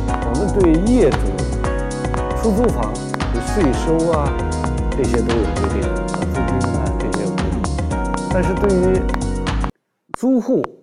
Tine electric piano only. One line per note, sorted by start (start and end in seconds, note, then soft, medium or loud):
0.00 0.08 B3 medium
0.00 0.08 C#4 medium
0.00 0.09 D#4 medium
0.00 0.10 F#4 medium
0.00 3.23 A#4 loud
0.08 0.92 B3 medium
0.08 0.92 C#4 medium
0.08 0.92 D#4 medium
0.08 0.93 F#4 medium
0.08 0.93 B4 loud
1.65 2.07 B3 medium
1.65 2.07 C#4 medium
1.65 2.07 D#4 medium
1.65 2.08 F#4 medium
1.65 2.08 C#5 loud
2.17 3.01 B3 medium
2.17 3.01 C#4 medium
2.17 3.01 D#4 medium
2.17 3.01 F#4 medium
2.17 3.02 B4 loud
3.22 3.35 A#4 medium
3.22 3.35 D#5 medium
3.36 3.48 C#5 medium
3.36 3.47 F#5 medium
3.48 3.61 D#5 medium
3.48 3.61 G#5 medium
3.62 3.87 F5 medium
3.62 3.86 A#5 medium
3.73 4.16 G#3 medium
3.73 4.16 B3 medium
3.73 4.16 D#4 medium
3.73 4.16 F4 medium
3.73 3.81 A4 medium
3.81 4.20 A#4 loud
4.25 5.09 G#3 medium
4.25 5.10 B3 medium
4.25 5.10 D#4 medium
4.25 5.10 F4 medium
4.25 5.10 A#4 loud
5.31 5.44 D#5 medium
5.31 5.43 G#5 medium
5.45 5.56 B4 medium
5.45 5.56 F5 medium
5.57 5.70 A#4 medium
5.57 5.70 D#5 medium
5.71 5.83 F4 medium
5.71 5.95 B4 medium
5.82 6.24 F#3 medium
5.82 6.25 C#4 medium
5.82 6.25 D#4 medium
5.82 6.25 F4 medium
5.82 6.25 A#4 loud
6.34 6.41 F3 medium
6.34 7.18 C#4 medium
6.34 7.19 D#4 medium
6.34 7.19 F4 medium
6.34 7.19 A#4 loud
6.40 7.21 F#3 medium
7.90 8.33 F#3 medium
7.90 7.98 A#3 medium
7.90 8.33 C#4 medium
7.90 8.34 D#4 medium
7.90 8.34 A#4 loud
7.97 8.36 B3 medium
8.43 9.27 F#3 medium
8.43 9.27 B3 medium
8.43 9.27 C#4 medium
8.43 9.28 D#4 medium
8.43 9.28 A#4 loud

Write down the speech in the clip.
我们对业主出租房税收啊这些都有规定，呃，租金呢这些有规定，但是对于租户